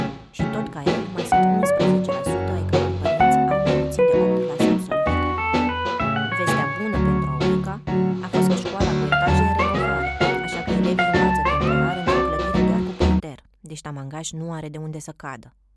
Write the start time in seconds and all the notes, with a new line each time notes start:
Already playing: A1
0.39 B1 C#3 E3 A3 C#4 G4, brush sweep, kick
0.86 A1 C#3 E3 A3 C#4 G4, snare, hi-hat pedal
1.17 snare
1.32 G1 D3 F#3 B3 D4 G4 F#5, brush sweep, kick
1.63 D5
1.79 D3 F#3 B3 D4 G4, snare, hi-hat pedal
2.09 C#5, snare
2.26 F#1 C#3 E3 A#3 C#4 F#4, brush sweep, kick
2.73 C#3 E3 A#3 C#4 F#4, snare, hi-hat pedal
3.04 E5, snare
3.19 D2 D3 A3 C4 F#4 A4 F#5, brush sweep, kick
3.51 D5
3.65 D3 A3 C4 F#4 A4, snare, hi-hat pedal
3.99 B4
4.12 B1 B2 F#3 A3 D#4 F#4, brush sweep, kick
4.59 B2 F#3 A3 D#4 F#4, snare, hi-hat pedal
4.91 D#5
5.06 E2 E3 B3 D4 F#4 G4, brush sweep, kick
5.38 A4
5.53 E3 B3 D4 G4, snare, hi-hat pedal
5.69 B4
5.85 snare
6.00 A1 C#3 E3 A3 C#4 G4 E5, brush sweep, kick
6.16 F#5
6.32 C#5
6.47 C#3 E3 A3 C#4 G4, snare, hi-hat pedal
6.94 D2 D3 F#3 A3 C#4 F#4, brush sweep, kick
7.40 D3 F#3 A3 C#4 F#4, snare, hi-hat pedal
7.87 A1 D3 F#3 A3 C#4 F#4, brush sweep, kick
8.33 D3 F#3 A3 C#4 F#4, snare, hi-hat pedal
8.49 snare
8.65 snare
8.80 D2 D3 F#3 A3 C#4 F#4, brush sweep, kick, snare, crash
9.12 F5
9.26 E2 D3 F#3 A3 C#4 F#4 A5, kick, snare, hi-hat pedal
9.58 D5, snare
9.74 C#2 C#3 E3 A#3 C#4 F#4 F5, brush sweep, kick, snare
10.06 F#5
10.20 A#1 C#3 E3 A#3 C#4 F#4 F#5, kick, snare, hi-hat pedal
10.52 snare
10.67 B1 B2 F#3 A3 D4 F#4, brush sweep, kick, snare
10.83 snare
10.98 F5, snare
11.13 C#2 B2 F#3 A3 D4 F#4 A5, kick, snare, hi-hat pedal
11.45 D5, snare
11.60 D2 D3 A3 C4 F#4 A4 F5, brush sweep, kick, snare
11.92 F#5, muted upright bass stroke
12.06 C2 D3 A3 C4 F#4 A4 D5, kick, snare, hi-hat pedal
12.39 snare
12.54 B1 B2 F#3 A3 D#4 F#4, brush sweep, kick, snare
12.85 muted upright bass stroke
13.00 D#2 B2 F#3 A3 D#4 F#4, kick, snare, hi-hat pedal